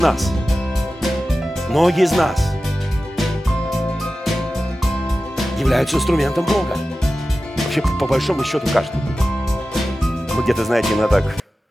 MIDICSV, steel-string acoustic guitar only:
0, 0, Header, 1, 2, 480
1, 0, Start_track
1, 0, Key_signature, 0, "major"
1, 0, Tempo, 544465
1, 423, Time_signature, 4, 2, 24, 8
1, 10049, End_track
2, 0, Start_track
2, 0, Title_t, "Steel-string acoustic guitar"
2, 0, Program_c, 0, 25
2, 74, Note_on_c, 0, 72, 60
2, 84, Note_on_c, 0, 64, 64
2, 89, Note_on_c, 0, 60, 52
2, 99, Note_on_c, 0, 55, 52
2, 183, Note_off_c, 0, 55, 0
2, 189, Note_off_c, 0, 60, 0
2, 189, Note_off_c, 0, 72, 0
2, 193, Note_on_c, 0, 55, 64
2, 194, Note_off_c, 0, 64, 0
2, 199, Note_on_c, 0, 60, 70
2, 207, Note_on_c, 0, 64, 75
2, 207, Note_on_c, 0, 72, 70
2, 302, Note_off_c, 0, 72, 0
2, 303, Note_off_c, 0, 64, 0
2, 308, Note_off_c, 0, 55, 0
2, 311, Note_off_c, 0, 60, 0
2, 312, Note_on_c, 0, 72, 61
2, 314, Note_on_c, 0, 64, 56
2, 326, Note_on_c, 0, 60, 54
2, 331, Note_on_c, 0, 55, 49
2, 425, Note_off_c, 0, 55, 0
2, 428, Note_off_c, 0, 64, 0
2, 428, Note_off_c, 0, 72, 0
2, 435, Note_off_c, 0, 60, 0
2, 435, Note_on_c, 0, 48, 76
2, 435, Note_on_c, 0, 52, 78
2, 436, Note_on_c, 0, 55, 80
2, 442, Note_on_c, 0, 64, 85
2, 444, Note_on_c, 0, 60, 85
2, 449, Note_on_c, 0, 72, 85
2, 767, Note_off_c, 0, 72, 0
2, 777, Note_on_c, 0, 72, 48
2, 783, Note_off_c, 0, 64, 0
2, 789, Note_off_c, 0, 48, 0
2, 789, Note_off_c, 0, 52, 0
2, 789, Note_off_c, 0, 55, 0
2, 793, Note_off_c, 0, 60, 0
2, 794, Note_on_c, 0, 64, 45
2, 802, Note_on_c, 0, 60, 44
2, 805, Note_on_c, 0, 55, 40
2, 900, Note_off_c, 0, 72, 0
2, 903, Note_off_c, 0, 55, 0
2, 904, Note_on_c, 0, 48, 78
2, 907, Note_off_c, 0, 60, 0
2, 908, Note_off_c, 0, 64, 0
2, 911, Note_on_c, 0, 52, 83
2, 914, Note_on_c, 0, 55, 78
2, 918, Note_on_c, 0, 60, 82
2, 919, Note_on_c, 0, 64, 80
2, 920, Note_on_c, 0, 72, 78
2, 1012, Note_off_c, 0, 72, 0
2, 1019, Note_off_c, 0, 64, 0
2, 1021, Note_off_c, 0, 60, 0
2, 1022, Note_on_c, 0, 72, 45
2, 1023, Note_off_c, 0, 48, 0
2, 1027, Note_off_c, 0, 52, 0
2, 1028, Note_off_c, 0, 55, 0
2, 1030, Note_on_c, 0, 64, 44
2, 1031, Note_on_c, 0, 60, 44
2, 1046, Note_on_c, 0, 55, 42
2, 1369, Note_off_c, 0, 55, 0
2, 1369, Note_off_c, 0, 60, 0
2, 1371, Note_on_c, 0, 53, 74
2, 1373, Note_on_c, 0, 57, 71
2, 1376, Note_off_c, 0, 72, 0
2, 1379, Note_on_c, 0, 60, 76
2, 1382, Note_off_c, 0, 64, 0
2, 1386, Note_on_c, 0, 65, 74
2, 1386, Note_on_c, 0, 72, 76
2, 1464, Note_off_c, 0, 72, 0
2, 1475, Note_on_c, 0, 72, 52
2, 1480, Note_off_c, 0, 65, 0
2, 1490, Note_on_c, 0, 65, 49
2, 1494, Note_off_c, 0, 60, 0
2, 1497, Note_off_c, 0, 53, 0
2, 1498, Note_off_c, 0, 57, 0
2, 1505, Note_on_c, 0, 60, 41
2, 1609, Note_off_c, 0, 72, 0
2, 1612, Note_on_c, 0, 57, 57
2, 1614, Note_off_c, 0, 60, 0
2, 1617, Note_off_c, 0, 65, 0
2, 1625, Note_on_c, 0, 60, 61
2, 1628, Note_on_c, 0, 65, 60
2, 1632, Note_on_c, 0, 72, 64
2, 1837, Note_off_c, 0, 57, 0
2, 1844, Note_off_c, 0, 60, 0
2, 1845, Note_off_c, 0, 65, 0
2, 1847, Note_on_c, 0, 57, 71
2, 1851, Note_on_c, 0, 53, 64
2, 1855, Note_off_c, 0, 72, 0
2, 1855, Note_on_c, 0, 60, 80
2, 1856, Note_on_c, 0, 65, 71
2, 1866, Note_on_c, 0, 72, 79
2, 2092, Note_off_c, 0, 57, 0
2, 2092, Note_off_c, 0, 60, 0
2, 2095, Note_on_c, 0, 55, 57
2, 2095, Note_on_c, 0, 62, 58
2, 2097, Note_off_c, 0, 53, 0
2, 2100, Note_off_c, 0, 65, 0
2, 2105, Note_off_c, 0, 72, 0
2, 2107, Note_on_c, 0, 67, 61
2, 2112, Note_on_c, 0, 71, 59
2, 2208, Note_off_c, 0, 71, 0
2, 2219, Note_off_c, 0, 55, 0
2, 2219, Note_off_c, 0, 62, 0
2, 2219, Note_on_c, 0, 71, 56
2, 2222, Note_off_c, 0, 67, 0
2, 2232, Note_on_c, 0, 67, 46
2, 2236, Note_on_c, 0, 62, 39
2, 2318, Note_off_c, 0, 62, 0
2, 2318, Note_on_c, 0, 55, 79
2, 2322, Note_off_c, 0, 67, 0
2, 2323, Note_off_c, 0, 71, 0
2, 2328, Note_on_c, 0, 62, 78
2, 2333, Note_on_c, 0, 67, 76
2, 2334, Note_on_c, 0, 71, 74
2, 2658, Note_off_c, 0, 71, 0
2, 2669, Note_on_c, 0, 71, 55
2, 2676, Note_off_c, 0, 67, 0
2, 2684, Note_off_c, 0, 62, 0
2, 2687, Note_on_c, 0, 67, 52
2, 2691, Note_off_c, 0, 55, 0
2, 2694, Note_on_c, 0, 62, 42
2, 2806, Note_off_c, 0, 71, 0
2, 2808, Note_on_c, 0, 55, 86
2, 2809, Note_off_c, 0, 62, 0
2, 2813, Note_off_c, 0, 67, 0
2, 2820, Note_on_c, 0, 62, 96
2, 2824, Note_on_c, 0, 67, 96
2, 2824, Note_on_c, 0, 71, 91
2, 2919, Note_off_c, 0, 71, 0
2, 2930, Note_on_c, 0, 71, 48
2, 2935, Note_off_c, 0, 67, 0
2, 2936, Note_off_c, 0, 55, 0
2, 2942, Note_off_c, 0, 62, 0
2, 2945, Note_on_c, 0, 67, 43
2, 2958, Note_on_c, 0, 62, 38
2, 3057, Note_off_c, 0, 71, 0
2, 3065, Note_off_c, 0, 67, 0
2, 3067, Note_on_c, 0, 45, 68
2, 3070, Note_on_c, 0, 53, 71
2, 3071, Note_off_c, 0, 62, 0
2, 3075, Note_on_c, 0, 57, 76
2, 3077, Note_on_c, 0, 60, 80
2, 3085, Note_on_c, 0, 65, 82
2, 3086, Note_on_c, 0, 72, 81
2, 3413, Note_off_c, 0, 72, 0
2, 3422, Note_off_c, 0, 65, 0
2, 3423, Note_off_c, 0, 60, 0
2, 3424, Note_on_c, 0, 72, 54
2, 3426, Note_off_c, 0, 45, 0
2, 3428, Note_off_c, 0, 53, 0
2, 3430, Note_off_c, 0, 57, 0
2, 3433, Note_on_c, 0, 60, 49
2, 3433, Note_on_c, 0, 65, 47
2, 3442, Note_on_c, 0, 57, 45
2, 3538, Note_off_c, 0, 57, 0
2, 3544, Note_off_c, 0, 72, 0
2, 3546, Note_off_c, 0, 60, 0
2, 3549, Note_off_c, 0, 65, 0
2, 3549, Note_on_c, 0, 57, 61
2, 3557, Note_on_c, 0, 60, 58
2, 3563, Note_on_c, 0, 65, 67
2, 3572, Note_on_c, 0, 72, 71
2, 3779, Note_off_c, 0, 60, 0
2, 3781, Note_off_c, 0, 57, 0
2, 3786, Note_off_c, 0, 65, 0
2, 3786, Note_on_c, 0, 45, 71
2, 3787, Note_off_c, 0, 72, 0
2, 3790, Note_on_c, 0, 60, 75
2, 3791, Note_on_c, 0, 53, 81
2, 3792, Note_on_c, 0, 57, 79
2, 3796, Note_on_c, 0, 65, 80
2, 3798, Note_on_c, 0, 72, 89
2, 4008, Note_off_c, 0, 57, 0
2, 4018, Note_on_c, 0, 57, 53
2, 4019, Note_off_c, 0, 60, 0
2, 4026, Note_off_c, 0, 45, 0
2, 4026, Note_off_c, 0, 65, 0
2, 4026, Note_off_c, 0, 72, 0
2, 4028, Note_off_c, 0, 53, 0
2, 4030, Note_on_c, 0, 60, 62
2, 4036, Note_on_c, 0, 65, 57
2, 4036, Note_on_c, 0, 72, 63
2, 4117, Note_off_c, 0, 72, 0
2, 4123, Note_off_c, 0, 65, 0
2, 4128, Note_on_c, 0, 72, 51
2, 4134, Note_on_c, 0, 65, 50
2, 4138, Note_off_c, 0, 60, 0
2, 4142, Note_off_c, 0, 57, 0
2, 4148, Note_on_c, 0, 60, 47
2, 4152, Note_on_c, 0, 57, 42
2, 4256, Note_on_c, 0, 48, 71
2, 4257, Note_off_c, 0, 72, 0
2, 4260, Note_off_c, 0, 60, 0
2, 4260, Note_off_c, 0, 65, 0
2, 4262, Note_on_c, 0, 52, 75
2, 4263, Note_off_c, 0, 57, 0
2, 4266, Note_on_c, 0, 55, 76
2, 4269, Note_on_c, 0, 64, 85
2, 4271, Note_on_c, 0, 60, 73
2, 4275, Note_on_c, 0, 72, 92
2, 4604, Note_off_c, 0, 72, 0
2, 4614, Note_on_c, 0, 72, 50
2, 4618, Note_off_c, 0, 64, 0
2, 4620, Note_off_c, 0, 60, 0
2, 4622, Note_off_c, 0, 48, 0
2, 4624, Note_off_c, 0, 52, 0
2, 4627, Note_off_c, 0, 55, 0
2, 4628, Note_on_c, 0, 64, 51
2, 4630, Note_on_c, 0, 60, 44
2, 4636, Note_on_c, 0, 55, 43
2, 4728, Note_off_c, 0, 55, 0
2, 4728, Note_off_c, 0, 60, 0
2, 4729, Note_on_c, 0, 48, 82
2, 4730, Note_off_c, 0, 64, 0
2, 4735, Note_off_c, 0, 72, 0
2, 4735, Note_on_c, 0, 52, 79
2, 4739, Note_on_c, 0, 55, 86
2, 4739, Note_on_c, 0, 60, 75
2, 4740, Note_on_c, 0, 64, 90
2, 4745, Note_on_c, 0, 72, 91
2, 4849, Note_off_c, 0, 72, 0
2, 4852, Note_off_c, 0, 64, 0
2, 4858, Note_off_c, 0, 48, 0
2, 4860, Note_on_c, 0, 72, 51
2, 4861, Note_off_c, 0, 52, 0
2, 4863, Note_off_c, 0, 55, 0
2, 4863, Note_off_c, 0, 60, 0
2, 4863, Note_on_c, 0, 64, 47
2, 4875, Note_on_c, 0, 60, 41
2, 4880, Note_on_c, 0, 55, 40
2, 5318, Note_off_c, 0, 72, 0
2, 5329, Note_on_c, 0, 72, 54
2, 5330, Note_off_c, 0, 64, 0
2, 5338, Note_off_c, 0, 60, 0
2, 5340, Note_off_c, 0, 55, 0
2, 5341, Note_on_c, 0, 64, 47
2, 5348, Note_on_c, 0, 60, 46
2, 5351, Note_on_c, 0, 55, 45
2, 5447, Note_off_c, 0, 55, 0
2, 5457, Note_off_c, 0, 60, 0
2, 5457, Note_on_c, 0, 55, 63
2, 5458, Note_off_c, 0, 72, 0
2, 5464, Note_off_c, 0, 64, 0
2, 5468, Note_on_c, 0, 60, 64
2, 5477, Note_on_c, 0, 64, 59
2, 5481, Note_on_c, 0, 72, 70
2, 5702, Note_off_c, 0, 55, 0
2, 5703, Note_on_c, 0, 48, 75
2, 5705, Note_off_c, 0, 60, 0
2, 5710, Note_off_c, 0, 64, 0
2, 5712, Note_off_c, 0, 72, 0
2, 5713, Note_on_c, 0, 52, 82
2, 5713, Note_on_c, 0, 55, 73
2, 5716, Note_on_c, 0, 60, 77
2, 5720, Note_on_c, 0, 64, 77
2, 5722, Note_on_c, 0, 72, 88
2, 5940, Note_off_c, 0, 55, 0
2, 5945, Note_off_c, 0, 48, 0
2, 5948, Note_off_c, 0, 60, 0
2, 5950, Note_off_c, 0, 52, 0
2, 5951, Note_on_c, 0, 55, 55
2, 5954, Note_off_c, 0, 64, 0
2, 5955, Note_off_c, 0, 72, 0
2, 5958, Note_on_c, 0, 60, 60
2, 5967, Note_on_c, 0, 64, 59
2, 5970, Note_on_c, 0, 72, 67
2, 6069, Note_off_c, 0, 55, 0
2, 6071, Note_off_c, 0, 72, 0
2, 6073, Note_off_c, 0, 60, 0
2, 6077, Note_off_c, 0, 64, 0
2, 6082, Note_on_c, 0, 72, 55
2, 6094, Note_on_c, 0, 60, 57
2, 6094, Note_on_c, 0, 64, 56
2, 6102, Note_on_c, 0, 55, 51
2, 6182, Note_off_c, 0, 60, 0
2, 6184, Note_off_c, 0, 55, 0
2, 6185, Note_on_c, 0, 50, 87
2, 6186, Note_on_c, 0, 62, 93
2, 6188, Note_on_c, 0, 57, 87
2, 6191, Note_off_c, 0, 64, 0
2, 6195, Note_off_c, 0, 72, 0
2, 6195, Note_on_c, 0, 65, 85
2, 6200, Note_on_c, 0, 69, 92
2, 6536, Note_off_c, 0, 69, 0
2, 6542, Note_off_c, 0, 65, 0
2, 6546, Note_off_c, 0, 50, 0
2, 6546, Note_on_c, 0, 69, 58
2, 6547, Note_off_c, 0, 62, 0
2, 6548, Note_off_c, 0, 57, 0
2, 6553, Note_on_c, 0, 65, 49
2, 6563, Note_on_c, 0, 62, 50
2, 6666, Note_off_c, 0, 62, 0
2, 6667, Note_off_c, 0, 69, 0
2, 6670, Note_off_c, 0, 65, 0
2, 6676, Note_on_c, 0, 62, 84
2, 6678, Note_on_c, 0, 50, 82
2, 6679, Note_on_c, 0, 57, 90
2, 6685, Note_on_c, 0, 65, 98
2, 6687, Note_on_c, 0, 69, 103
2, 6778, Note_off_c, 0, 69, 0
2, 6789, Note_on_c, 0, 69, 50
2, 6792, Note_off_c, 0, 62, 0
2, 6793, Note_off_c, 0, 50, 0
2, 6793, Note_off_c, 0, 57, 0
2, 6796, Note_off_c, 0, 65, 0
2, 6806, Note_on_c, 0, 62, 37
2, 6806, Note_on_c, 0, 65, 44
2, 7268, Note_off_c, 0, 69, 0
2, 7277, Note_off_c, 0, 62, 0
2, 7277, Note_off_c, 0, 65, 0
2, 7280, Note_on_c, 0, 69, 48
2, 7300, Note_on_c, 0, 65, 44
2, 7307, Note_on_c, 0, 62, 39
2, 7392, Note_off_c, 0, 62, 0
2, 7392, Note_off_c, 0, 65, 0
2, 7394, Note_off_c, 0, 69, 0
2, 7396, Note_on_c, 0, 57, 63
2, 7402, Note_on_c, 0, 62, 61
2, 7402, Note_on_c, 0, 65, 65
2, 7409, Note_on_c, 0, 69, 64
2, 7625, Note_off_c, 0, 57, 0
2, 7635, Note_off_c, 0, 62, 0
2, 7635, Note_off_c, 0, 65, 0
2, 7636, Note_on_c, 0, 50, 77
2, 7636, Note_on_c, 0, 57, 80
2, 7638, Note_off_c, 0, 69, 0
2, 7645, Note_on_c, 0, 62, 75
2, 7648, Note_on_c, 0, 65, 82
2, 7652, Note_on_c, 0, 69, 82
2, 7852, Note_off_c, 0, 57, 0
2, 7859, Note_off_c, 0, 62, 0
2, 7862, Note_off_c, 0, 65, 0
2, 7862, Note_on_c, 0, 57, 53
2, 7869, Note_on_c, 0, 62, 54
2, 7872, Note_off_c, 0, 50, 0
2, 7873, Note_off_c, 0, 69, 0
2, 7873, Note_on_c, 0, 65, 65
2, 7883, Note_on_c, 0, 69, 63
2, 7970, Note_off_c, 0, 69, 0
2, 7976, Note_off_c, 0, 65, 0
2, 7981, Note_on_c, 0, 69, 50
2, 7985, Note_off_c, 0, 57, 0
2, 7986, Note_off_c, 0, 62, 0
2, 7987, Note_on_c, 0, 65, 49
2, 7997, Note_on_c, 0, 62, 45
2, 8082, Note_on_c, 0, 48, 81
2, 8087, Note_off_c, 0, 62, 0
2, 8087, Note_off_c, 0, 65, 0
2, 8091, Note_on_c, 0, 52, 80
2, 8091, Note_on_c, 0, 55, 78
2, 8091, Note_on_c, 0, 60, 76
2, 8091, Note_on_c, 0, 64, 80
2, 8094, Note_off_c, 0, 69, 0
2, 8097, Note_on_c, 0, 72, 75
2, 8434, Note_off_c, 0, 72, 0
2, 8445, Note_off_c, 0, 64, 0
2, 8445, Note_on_c, 0, 72, 52
2, 8451, Note_off_c, 0, 60, 0
2, 8454, Note_off_c, 0, 48, 0
2, 8455, Note_on_c, 0, 64, 46
2, 8459, Note_off_c, 0, 52, 0
2, 8459, Note_off_c, 0, 55, 0
2, 8461, Note_on_c, 0, 60, 47
2, 8469, Note_on_c, 0, 55, 41
2, 8562, Note_off_c, 0, 55, 0
2, 8562, Note_off_c, 0, 60, 0
2, 8564, Note_on_c, 0, 52, 81
2, 8565, Note_on_c, 0, 48, 83
2, 8567, Note_off_c, 0, 64, 0
2, 8572, Note_off_c, 0, 72, 0
2, 8572, Note_on_c, 0, 55, 77
2, 8572, Note_on_c, 0, 60, 77
2, 8577, Note_on_c, 0, 64, 80
2, 8583, Note_on_c, 0, 72, 90
2, 8678, Note_off_c, 0, 72, 0
2, 8684, Note_off_c, 0, 64, 0
2, 8689, Note_on_c, 0, 72, 43
2, 8692, Note_off_c, 0, 60, 0
2, 8694, Note_on_c, 0, 64, 44
2, 8696, Note_off_c, 0, 48, 0
2, 8696, Note_off_c, 0, 52, 0
2, 8700, Note_off_c, 0, 55, 0
2, 8703, Note_on_c, 0, 60, 48
2, 8710, Note_on_c, 0, 55, 40
2, 9057, Note_off_c, 0, 72, 0
2, 9057, Note_on_c, 0, 53, 76
2, 9059, Note_off_c, 0, 55, 0
2, 9059, Note_off_c, 0, 60, 0
2, 9060, Note_off_c, 0, 64, 0
2, 9062, Note_on_c, 0, 57, 72
2, 9066, Note_on_c, 0, 65, 72
2, 9070, Note_on_c, 0, 60, 79
2, 9074, Note_on_c, 0, 72, 80
2, 9177, Note_off_c, 0, 72, 0
2, 9182, Note_off_c, 0, 53, 0
2, 9184, Note_off_c, 0, 57, 0
2, 9186, Note_off_c, 0, 65, 0
2, 9187, Note_on_c, 0, 72, 52
2, 9188, Note_off_c, 0, 60, 0
2, 9199, Note_on_c, 0, 65, 50
2, 9211, Note_on_c, 0, 60, 42
2, 9302, Note_off_c, 0, 60, 0
2, 9305, Note_on_c, 0, 57, 61
2, 9307, Note_off_c, 0, 65, 0
2, 9307, Note_off_c, 0, 72, 0
2, 9313, Note_on_c, 0, 60, 66
2, 9318, Note_on_c, 0, 65, 66
2, 9325, Note_on_c, 0, 72, 61
2, 9539, Note_off_c, 0, 57, 0
2, 9541, Note_on_c, 0, 53, 78
2, 9543, Note_off_c, 0, 60, 0
2, 9544, Note_off_c, 0, 65, 0
2, 9544, Note_off_c, 0, 72, 0
2, 9549, Note_on_c, 0, 57, 82
2, 9554, Note_on_c, 0, 60, 74
2, 9554, Note_on_c, 0, 65, 77
2, 9554, Note_on_c, 0, 72, 81
2, 9783, Note_off_c, 0, 53, 0
2, 9787, Note_off_c, 0, 57, 0
2, 9789, Note_off_c, 0, 60, 0
2, 9790, Note_off_c, 0, 65, 0
2, 9790, Note_off_c, 0, 72, 0
2, 9791, Note_on_c, 0, 55, 63
2, 9800, Note_on_c, 0, 62, 62
2, 9810, Note_on_c, 0, 67, 60
2, 9816, Note_on_c, 0, 71, 61
2, 9889, Note_off_c, 0, 71, 0
2, 9900, Note_on_c, 0, 71, 60
2, 9901, Note_off_c, 0, 67, 0
2, 9905, Note_off_c, 0, 62, 0
2, 9908, Note_off_c, 0, 55, 0
2, 9912, Note_on_c, 0, 67, 57
2, 9916, Note_on_c, 0, 62, 46
2, 10016, Note_off_c, 0, 62, 0
2, 10022, Note_off_c, 0, 71, 0
2, 10023, Note_off_c, 0, 67, 0
2, 10049, End_track
0, 0, End_of_file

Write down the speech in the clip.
нас, многие из нас являются инструментом Бога. Вообще, по большому счету, каждый. Мы где-то, знаете, иногда так